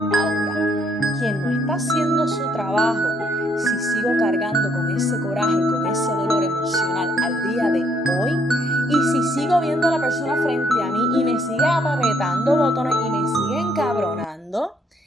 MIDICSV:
0, 0, Header, 1, 3, 480
1, 0, Start_track
1, 0, Key_signature, 4, "minor"
1, 0, Tempo, 882353
1, 537, Time_signature, 4, 2, 24, 8
1, 7748, End_track
2, 0, Start_track
2, 0, Title_t, "Synth bell"
2, 0, Program_c, 0, 98
2, 0, Note_on_c, 0, 87, 72
2, 74, Note_on_c, 0, 92, 103
2, 282, Note_off_c, 0, 87, 0
2, 551, Note_off_c, 0, 92, 0
2, 557, Note_on_c, 0, 92, 86
2, 1034, Note_on_c, 0, 88, 74
2, 1041, Note_off_c, 0, 92, 0
2, 1511, Note_on_c, 0, 90, 82
2, 1519, Note_off_c, 0, 88, 0
2, 1993, Note_on_c, 0, 92, 82
2, 1998, Note_off_c, 0, 90, 0
2, 2474, Note_on_c, 0, 90, 77
2, 2479, Note_off_c, 0, 92, 0
2, 2951, Note_on_c, 0, 88, 77
2, 2960, Note_off_c, 0, 90, 0
2, 3421, Note_off_c, 0, 88, 0
2, 3428, Note_on_c, 0, 88, 74
2, 3646, Note_off_c, 0, 88, 0
2, 3666, Note_on_c, 0, 90, 75
2, 3904, Note_on_c, 0, 92, 85
2, 3909, Note_off_c, 0, 90, 0
2, 4377, Note_off_c, 0, 92, 0
2, 4384, Note_on_c, 0, 92, 78
2, 4626, Note_on_c, 0, 90, 80
2, 4627, Note_off_c, 0, 92, 0
2, 4863, Note_on_c, 0, 88, 72
2, 4869, Note_off_c, 0, 90, 0
2, 5344, Note_on_c, 0, 90, 81
2, 5354, Note_off_c, 0, 88, 0
2, 5826, Note_on_c, 0, 88, 69
2, 5835, Note_off_c, 0, 90, 0
2, 6305, Note_on_c, 0, 90, 81
2, 6316, Note_off_c, 0, 88, 0
2, 6525, Note_off_c, 0, 90, 0
2, 6546, Note_on_c, 0, 88, 77
2, 7019, Note_off_c, 0, 88, 0
2, 7025, Note_on_c, 0, 88, 68
2, 7262, Note_on_c, 0, 87, 60
2, 7268, Note_off_c, 0, 88, 0
2, 7748, Note_off_c, 0, 87, 0
2, 7748, End_track
3, 0, Start_track
3, 0, Title_t, "Clean electric guitar"
3, 0, Program_c, 1, 27
3, 0, Note_on_c, 1, 44, 75
3, 0, Note_on_c, 1, 63, 62
3, 59, Note_on_c, 1, 68, 70
3, 294, Note_off_c, 1, 63, 0
3, 300, Note_on_c, 1, 63, 63
3, 541, Note_on_c, 1, 49, 69
3, 586, Note_off_c, 1, 44, 0
3, 587, Note_off_c, 1, 63, 0
3, 782, Note_on_c, 1, 59, 50
3, 1019, Note_on_c, 1, 64, 50
3, 1256, Note_off_c, 1, 68, 0
3, 1258, Note_on_c, 1, 68, 54
3, 1496, Note_off_c, 1, 64, 0
3, 1498, Note_on_c, 1, 64, 49
3, 1731, Note_off_c, 1, 68, 0
3, 1738, Note_on_c, 1, 68, 61
3, 1975, Note_off_c, 1, 59, 0
3, 1977, Note_on_c, 1, 59, 49
3, 2213, Note_off_c, 1, 64, 0
3, 2215, Note_on_c, 1, 64, 53
3, 2449, Note_off_c, 1, 49, 0
3, 2456, Note_on_c, 1, 49, 69
3, 2505, Note_off_c, 1, 68, 0
3, 2695, Note_off_c, 1, 59, 0
3, 2697, Note_on_c, 1, 59, 51
3, 2934, Note_off_c, 1, 64, 0
3, 2936, Note_on_c, 1, 64, 55
3, 3180, Note_on_c, 1, 69, 61
3, 3416, Note_off_c, 1, 64, 0
3, 3419, Note_on_c, 1, 64, 49
3, 3656, Note_off_c, 1, 69, 0
3, 3662, Note_on_c, 1, 69, 59
3, 3897, Note_off_c, 1, 59, 0
3, 3899, Note_on_c, 1, 59, 54
3, 4137, Note_off_c, 1, 64, 0
3, 4139, Note_on_c, 1, 64, 55
3, 4370, Note_off_c, 1, 49, 0
3, 4376, Note_on_c, 1, 49, 72
3, 4428, Note_off_c, 1, 69, 0
3, 4618, Note_off_c, 1, 59, 0
3, 4620, Note_on_c, 1, 59, 51
3, 4858, Note_off_c, 1, 64, 0
3, 4860, Note_on_c, 1, 64, 54
3, 5100, Note_on_c, 1, 68, 63
3, 5338, Note_off_c, 1, 64, 0
3, 5340, Note_on_c, 1, 64, 52
3, 5573, Note_off_c, 1, 68, 0
3, 5579, Note_on_c, 1, 68, 62
3, 5815, Note_off_c, 1, 59, 0
3, 5817, Note_on_c, 1, 59, 55
3, 6055, Note_off_c, 1, 64, 0
3, 6057, Note_on_c, 1, 64, 54
3, 6291, Note_off_c, 1, 49, 0
3, 6298, Note_on_c, 1, 49, 72
3, 6345, Note_off_c, 1, 59, 0
3, 6345, Note_off_c, 1, 64, 0
3, 6346, Note_off_c, 1, 68, 0
3, 6537, Note_on_c, 1, 59, 51
3, 6776, Note_on_c, 1, 64, 54
3, 7017, Note_on_c, 1, 69, 57
3, 7258, Note_on_c, 1, 44, 64
3, 7304, Note_off_c, 1, 64, 0
3, 7305, Note_off_c, 1, 49, 0
3, 7305, Note_off_c, 1, 59, 0
3, 7305, Note_off_c, 1, 69, 0
3, 7498, Note_on_c, 1, 68, 61
3, 7748, Note_off_c, 1, 44, 0
3, 7748, Note_off_c, 1, 68, 0
3, 7748, End_track
0, 0, End_of_file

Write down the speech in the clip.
Ahora, quien no está haciendo su trabajo, si sigo cargando con ese coraje y con ese dolor emocional al día de hoy y si sigo viendo a la persona frente a mí y me sigue apretando botones y me sigue encabronando,